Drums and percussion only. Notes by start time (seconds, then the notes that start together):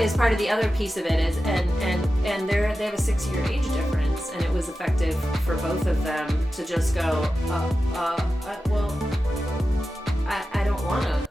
0.03 closed hi-hat, shaker
0.15 kick, closed hi-hat, shaker
0.27 closed hi-hat, shaker
0.38 clap, open hi-hat, shaker
0.50 closed hi-hat, shaker
0.62 kick, clap, closed hi-hat, shaker
0.74 closed hi-hat, shaker
0.86 open hi-hat, shaker
0.98 closed hi-hat, shaker
1.09 kick, closed hi-hat, shaker
1.21 closed hi-hat, shaker
1.33 open hi-hat, shaker
1.45 closed hi-hat, shaker
1.57 kick, clap, closed hi-hat, shaker
1.68 closed hi-hat, shaker
1.80 open hi-hat, shaker
1.92 closed hi-hat, shaker
2.04 kick, closed hi-hat, shaker
2.16 closed hi-hat, shaker
2.27 open hi-hat, shaker
2.39 closed hi-hat, shaker
2.51 kick, clap, closed hi-hat, shaker
2.63 closed hi-hat, shaker
2.75 open hi-hat, shaker
2.87 closed hi-hat, shaker
2.98 kick, closed hi-hat, shaker
3.10 closed hi-hat, shaker
3.22 open hi-hat, shaker
3.34 closed hi-hat, shaker
3.46 kick, clap, closed hi-hat, shaker
3.57 closed hi-hat, shaker
3.69 open hi-hat, shaker
3.81 closed hi-hat, shaker
3.93 kick, closed hi-hat, shaker
4.05 closed hi-hat, shaker
4.17 clap, open hi-hat, shaker
4.28 closed hi-hat, shaker
4.40 kick, clap, closed hi-hat, shaker
4.52 closed hi-hat, shaker
4.64 open hi-hat, shaker
4.76 closed hi-hat, shaker
4.87 kick, closed hi-hat, shaker
4.99 closed hi-hat, shaker
5.11 open hi-hat, shaker
5.23 closed hi-hat, shaker
5.35 kick, clap, closed hi-hat, shaker
5.46 closed hi-hat, shaker
5.58 open hi-hat, shaker
5.70 closed hi-hat, shaker
5.82 kick, closed hi-hat, shaker
5.94 closed hi-hat, shaker
6.06 open hi-hat, shaker
6.17 closed hi-hat, shaker
6.29 kick, clap, closed hi-hat, shaker
6.41 closed hi-hat, shaker
6.53 open hi-hat, shaker
6.65 closed hi-hat, shaker
6.76 kick, closed hi-hat, shaker
6.88 closed hi-hat, shaker
7.00 open hi-hat, shaker
7.12 closed hi-hat, shaker
7.24 kick, clap, closed hi-hat, shaker
7.35 closed hi-hat, shaker
7.47 open hi-hat, shaker
7.59 closed hi-hat, shaker
7.71 kick, closed hi-hat, shaker
7.83 closed hi-hat, shaker
7.94 clap, open hi-hat, shaker
8.06 closed hi-hat, shaker
8.18 kick, clap, closed hi-hat, shaker
8.30 closed hi-hat, shaker
8.42 open hi-hat, shaker
8.54 closed hi-hat, shaker
8.65 kick, closed hi-hat, shaker
8.77 closed hi-hat, shaker
8.89 open hi-hat, shaker
9.01 closed hi-hat, shaker
9.13 kick, clap, closed hi-hat, shaker
9.24 closed hi-hat, shaker
9.36 open hi-hat, shaker
9.48 closed hi-hat, shaker
9.60 kick, closed hi-hat, shaker
9.72 closed hi-hat, shaker
9.83 open hi-hat, shaker
9.95 closed hi-hat, shaker
10.07 kick, clap, closed hi-hat, shaker
10.19 closed hi-hat, shaker
10.31 open hi-hat, shaker
10.42 closed hi-hat, shaker
10.54 kick, closed hi-hat, shaker
10.66 closed hi-hat, shaker
10.78 open hi-hat, shaker
10.90 closed hi-hat, shaker
11.01 kick, clap, closed hi-hat, shaker
11.13 closed hi-hat, shaker